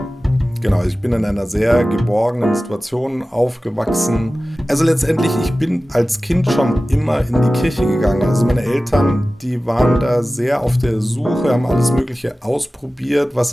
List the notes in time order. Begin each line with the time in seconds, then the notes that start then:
Already playing: C#3
0.24 C3
0.40 A#2
0.68 G#2
0.84 G2
1.11 F2
1.28 D#2
1.55 E2
1.70 F2 G#3 A#3 C4 D#4 F4
1.98 A#2
2.42 G#3 A#3 C4 D#4 F4
3.87 F3 G#3 A#3 C4 D#4 F4
4.15 C#3
4.31 D#3
4.59 C#3
4.74 C3
5.02 A#2
5.17 A2 F#3 A3 C4 D#4 F4
5.45 C3
5.62 C#3
5.89 F2
6.04 G#2
6.31 C3
6.47 C#3 G#3 A#3 C4 C#4 F4
6.76 A#2
6.92 A2
7.19 A#2
7.33 B2 F#3 A3 B3 C#4 D#4
7.63 C#3
7.77 D#3 F#3 A3 B3 C#4 F#4
8.07 C#3
8.21 C3 F3 G#3 A#3 C#4 D#4
8.49 C#3
8.66 A#2
8.93 G2 F3 G#3 A#3 C#4 D#4
9.09 G#2
9.79 B2 F3 G#3 A#3 B3 D#4
9.95 C#3
10.66 B2
10.83 A#2
11.25 F3 G#3 A#3 C#4 D#4
11.69 B2 F3 G#3 A#3 C#4 F4
11.98 C#3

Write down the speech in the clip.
Genau, ich bin in einer sehr geborgenen Situation aufgewachsen. Also letztendlich, ich bin als Kind schon immer in die Kirche gegangen. Also meine Eltern, die waren da sehr auf der Suche, haben alles Mögliche ausprobiert, was